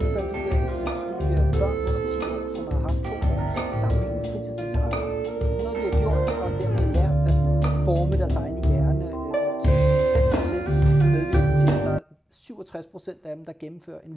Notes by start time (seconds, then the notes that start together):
Already playing: A3 C4 F4 A4 C5 D5 E5
0.00 kick, cross-stick, low conga
0.18 G4, closed hi-hat, muted conga
0.34 C4 A4, muted fingered electric bass stroke
0.50 C2 A3 C4 F4 G4 A#4 E5, kick, closed hi-hat, muted conga
0.60 C5
0.68 A3 F4
0.85 cross-stick, closed hi-hat, high conga
1.13 F#4
1.19 D2 G4, closed hi-hat
1.37 kick, high conga
1.51 C2 A#3 C4 E4 G4 A4 C5, kick, closed hi-hat
1.87 kick, closed hi-hat
2.02 A#3 C4 E4 G4 C5
2.20 cross-stick, closed hi-hat, high conga
2.54 closed hi-hat, muted conga
2.71 kick, low conga
2.88 kick, closed hi-hat, low conga
3.05 A#3 G4, muted fingered electric bass stroke
3.21 G1 C4 A4 D5 G5, kick, closed hi-hat, muted conga, low conga
3.38 D4 A#4 E5
3.54 C4 G4 A4 C5, cross-stick, closed hi-hat, high conga
3.72 A1 A#3 E4 G4
3.87 A#1 A#3 D4 F4 A4 D5, kick, closed hi-hat
4.07 high conga
4.24 closed hi-hat
4.58 F4, closed hi-hat
4.72 A#3 D4 F4 D5 A5, kick
4.87 A#4
4.91 A4, cross-stick, closed hi-hat, high conga
5.24 A#4, closed hi-hat, muted conga
5.41 kick, cross-stick, low conga
5.59 closed hi-hat
5.75 C4 A4
5.91 D2 A#2 A#3 D4 F4 G4 D5 A5, kick, closed hi-hat, muted conga
6.10 A3 F4 C5
6.26 cross-stick, closed hi-hat, high conga
6.30 A#4
6.43 G1 F3 D4
6.61 A1 G4, closed hi-hat
6.78 kick, high conga
6.93 D2 C4 D4 F4 A4 D5, kick, closed hi-hat
6.99 F4
7.29 kick, closed hi-hat
7.44 C4 D4 F4 A4 D5
7.62 cross-stick, closed hi-hat, high conga
7.95 closed hi-hat, muted conga
8.12 kick, low conga
8.28 C2 C4 E4 G4 A#4 E5, kick, closed hi-hat, muted conga, low conga
8.62 D2 C4 E4 G4 A#4 E5, kick, closed hi-hat, muted conga, low conga
9.13 G5 C6
9.31 D5 E5 A5
9.47 D5 G5
9.62 D2 C4 D4 F4 A4, kick, crash
9.68 C5
9.99 closed hi-hat
10.15 F2, kick
10.31 F4, snare, closed hi-hat, high conga
10.66 D2 G4, open hi-hat, muted conga
10.82 D3, kick, snare
11.00 F4, closed hi-hat, muted conga
11.32 D2 C4 D4 F4 G4 A4, kick, closed hi-hat, muted conga
11.36 D5
11.51 D3
11.66 G1 B3 D4 F4 G4 D5, snare, closed hi-hat, high conga